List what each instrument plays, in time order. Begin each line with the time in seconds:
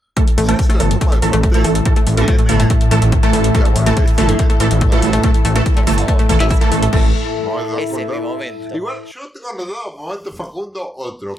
0.17 synth drone A2, synth stab E3 A3 A4, synth arpeggio sound A3, ambient pad E4, kick, closed hi-hat
0.26 ambient pad A4, closed hi-hat
0.38 analog synth bass A1, synth arpeggio sound A3, open hi-hat
0.49 synth stab E3 A3 A4, synth arpeggio sound A3, closed hi-hat
0.59 kick, closed hi-hat
0.69 synth arpeggio sound A3, ambient pad E5, closed hi-hat
0.80 analog synth bass G1, synth stab E3 A3 A4, synth arpeggio sound A3, open hi-hat
0.91 closed hi-hat
1.01 synth arpeggio sound A3, kick, closed hi-hat
1.12 synth arpeggio sound A3, closed hi-hat
1.22 analog synth bass A1, synth stab E3 A3 A4, open hi-hat
1.33 analog synth bass A1, synth arpeggio sound A3, closed hi-hat
1.43 synth arpeggio sound A3, kick, closed hi-hat
1.54 synth stab E3 A3 A4, closed hi-hat
1.64 analog synth bass A1, synth arpeggio sound A3, open hi-hat
1.75 synth arpeggio sound A3, closed hi-hat
1.85 synth stab E3 A3 A4, kick, closed hi-hat
1.96 synth arpeggio sound A3, closed hi-hat
2.07 analog synth bass A1, synth arpeggio sound A3, open hi-hat
2.17 synth stab E3 A3 A4, closed hi-hat
2.28 synth arpeggio sound A3, kick, closed hi-hat
2.39 synth arpeggio sound A3, closed hi-hat
2.49 analog synth bass G1, synth stab E3 A3 A4, open hi-hat
2.60 synth arpeggio sound A3, closed hi-hat
2.70 synth arpeggio sound A3, kick, closed hi-hat
2.81 closed hi-hat
2.91 analog synth bass A1, synth stab E3 A3 A4, synth arpeggio sound A3, open hi-hat
3.02 analog synth bass A1, synth arpeggio sound A3, closed hi-hat
3.12 kick, closed hi-hat
3.23 synth stab E3 A3 A4, synth arpeggio sound A3, closed hi-hat
3.33 analog synth bass A1, synth arpeggio sound A3, open hi-hat
3.44 closed hi-hat
3.55 synth stab E3 A3 A4, synth arpeggio sound A3, kick, closed hi-hat
3.65 synth arpeggio sound A3, closed hi-hat
3.76 analog synth bass A1, open hi-hat
3.86 synth stab E3 A3 A4, synth arpeggio sound A3, closed hi-hat
3.97 synth arpeggio sound A3, kick, closed hi-hat
4.08 closed hi-hat
4.18 analog synth bass G1, synth stab E3 A3 A4, synth arpeggio sound A3, open hi-hat
4.29 synth arpeggio sound A3, closed hi-hat
4.39 kick, closed hi-hat
4.50 synth arpeggio sound A3, closed hi-hat
4.60 analog synth bass A1, synth stab E3 A3 A4, synth arpeggio sound A3, open hi-hat
4.71 analog synth bass A1, closed hi-hat
4.81 synth arpeggio sound A3, kick, closed hi-hat
4.92 synth stab E3 A3 A4, synth arpeggio sound A3, closed hi-hat
5.02 analog synth bass A1, open hi-hat
5.13 synth arpeggio sound A3, closed hi-hat
5.24 synth stab E3 A3 A4, synth arpeggio sound A3, kick, closed hi-hat
5.34 closed hi-hat
5.45 analog synth bass A1, synth arpeggio sound A3, open hi-hat
5.56 synth stab E3 A3 A4, synth arpeggio sound A3, closed hi-hat
5.66 kick, closed hi-hat
5.77 synth arpeggio sound A3, closed hi-hat
5.87 analog synth bass G1, synth stab E3 A3 A4, synth arpeggio sound A3, open hi-hat
5.98 open hi-hat
6.08 synth arpeggio sound A3, kick, closed hi-hat
6.19 synth arpeggio sound A3, closed hi-hat
6.29 analog synth bass A1, synth stab E3 A3 A4, kick, open hi-hat
6.40 analog synth bass A1, synth arpeggio sound E4, closed hi-hat
6.50 synth arpeggio sound E4, kick, closed hi-hat
6.61 synth stab E3 A3 A4, closed hi-hat
6.72 analog synth bass A1, synth arpeggio sound A3, open hi-hat
6.82 synth arpeggio sound A3, closed hi-hat
6.93 analog synth bass A1, synth stab E3 A3 A4, synth arpeggio sound A3, ambient pad E4, kick, crash
6.99 ambient pad A4
7.05 ambient pad E5